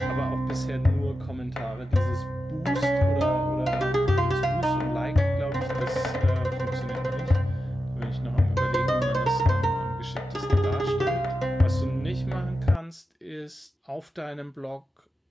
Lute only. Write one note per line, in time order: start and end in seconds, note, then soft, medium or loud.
0.00 1.24 C4 medium
1.96 2.66 C4 medium
2.66 2.73 C#4 medium
2.75 2.81 C4 medium
2.82 3.22 C#4 medium
3.21 3.66 D#4 medium
3.66 3.82 F4 medium
3.81 3.94 G4 medium
3.94 4.07 G#4 medium
4.08 4.19 G4 medium
4.18 4.28 F4 medium
4.30 4.43 G4 loud
4.43 4.62 F4 medium
4.63 5.18 D#4 medium
5.18 5.54 C#4 medium
5.54 5.60 C4 medium
5.61 5.67 C4 soft
5.69 5.74 C4 medium
5.75 5.80 C4 medium
5.81 5.88 C4 medium
5.89 5.94 C4 medium
5.96 6.03 C4 medium
6.06 6.12 C4 soft
6.14 6.20 C4 medium
6.21 6.27 C4 soft
6.28 6.35 C4 soft
6.36 6.42 C4 soft
6.45 6.51 C4 medium
6.52 6.58 C4 soft
6.59 6.65 C4 medium
6.67 6.71 C4 soft
6.72 6.79 C4 medium
6.81 6.87 C4 soft
6.89 6.95 C4 medium
6.96 7.03 C4 soft
7.04 7.10 C4 medium
7.12 7.18 C4 soft
7.19 7.25 C4 soft
7.28 7.33 C4 soft
7.35 7.40 C4 medium
8.57 8.73 C5 loud
8.74 8.88 C5 loud
8.88 9.01 D#5 loud
9.02 9.14 C#5 medium
9.15 9.26 C5 medium
9.26 9.37 A#4 medium
9.40 9.48 A#4 medium
9.49 9.63 C5 medium
9.63 10.35 A#4 medium
10.35 10.41 G#4 medium
10.43 10.49 G#4 medium
10.50 10.56 G#4 medium
10.57 10.62 G#4 medium
10.64 10.71 G#4 medium
10.72 10.79 G#4 medium
10.80 10.86 G#4 medium
10.87 10.95 G#4 medium
11.00 11.07 G4 medium
11.07 11.43 F4 medium
11.41 12.37 C4 medium